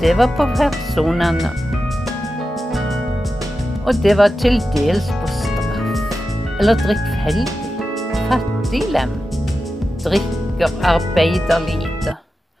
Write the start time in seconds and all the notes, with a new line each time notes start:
0.01 B1 A3 B3 A4, kick, muted conga, high conga, low conga, shaker
0.05 D#3 B4 C#5 F#5
0.22 shaker
0.38 F#1 D#5, muted conga
0.54 kick, high conga, shaker
0.72 E5, snare, shaker
0.89 B1, muted conga, shaker
1.05 F#5, kick
1.22 D#2, muted conga, high conga, shaker
1.39 mid tom, shaker
1.56 B1, shaker
1.73 D#5, kick, muted conga, high conga
1.90 F#1, shaker
2.06 G#5, snare, muted conga, shaker
2.23 high conga, shaker
2.38 B3 A4 C#5 D#5
2.56 muted conga, shaker
2.70 B1 B3 A4, high conga, low conga, shaker
2.75 C#5 D#5 F#5
2.91 muted conga, shaker
3.08 F#1
3.25 kick, high conga, shaker
3.41 snare, muted conga, shaker
3.58 B1, mid tom, shaker
3.75 kick, muted conga
3.92 D#2, high conga, shaker
4.09 mid tom, shaker
4.26 muted conga, shaker
4.41 F#1 B3 A4 C#5 F#5, kick, high conga
4.59 F#1, muted conga, shaker
4.76 snare, shaker
4.93 snare, high conga, shaker
5.08 B3 A4 C#5 G#5, kick, muted conga
5.26 B1, mid tom, shaker
5.41 A1 A3 C#4 E4 G#4, kick, high conga, low conga, shaker
5.45 G#4 C#5
5.61 shaker
5.77 A2 D#5, muted conga
5.94 kick, high conga, shaker
6.11 E5, snare, muted conga, shaker
6.28 A1, shaker
6.45 F#5, kick
6.62 C#2, muted conga, high conga, shaker
6.78 G#5, mid tom, shaker
6.96 A1, muted conga, shaker
7.12 G#5, kick, high conga
7.30 E2, shaker
7.46 snare, muted conga, shaker
7.63 high conga, shaker
7.78 A3 E4 G#4 C#5 E5, muted conga
7.97 shaker
8.10 A1 A3 B3 E4, low conga, shaker
8.14 G#4 B4, high conga
8.31 muted conga, shaker
8.47 A2
8.64 kick, muted conga, high conga, shaker
8.80 snare, shaker
8.98 A1, mid tom, shaker
9.15 kick, muted conga
9.32 C#2, high conga, shaker
9.47 mid tom, muted conga, shaker
9.65 shaker
9.81 E1, kick, high conga
9.99 muted conga, shaker
10.14 A3 E4 G#4 B4, snare, shaker
10.32 muted conga, high conga, shaker
10.49 kick
10.66 mid tom, shaker
10.80 F#1 F#3 A3 E4 G#4 B4 G#5, kick, muted conga, high conga, low conga, shaker
10.84 A4 B4
11.00 shaker
11.17 F#2 D#5, muted conga
11.34 kick, high conga, shaker
11.50 snare, shaker
11.68 F#1, muted conga, shaker
11.84 E5, kick
12.01 B1, muted conga, high conga, shaker